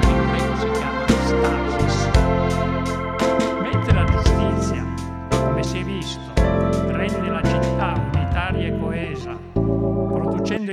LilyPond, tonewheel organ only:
<<
  \new Staff \with { instrumentName = "Tonewheel organ" } { \time 6/8 \key f \major \tempo 4. = 57 << { c'''2.~ | c'''2. | r2. | r2. |
r8 e'16 g'16 f'8 g'8. g'16 a'8 | } \\ { <a' c''>4. <bes' d''>4. | <a' e''>2. | r2. | r2. |
r2. | } >> }
  \new Staff \with { instrumentName = "Tonewheel organ" } { \time 6/8 \key f \major f''2. | c''2. | <g a e''>8 r4 <g a e''>8 r4 | <g a e''>4. r4. |
<g a e'>8 r4 <g cis' e'>4. | }
>>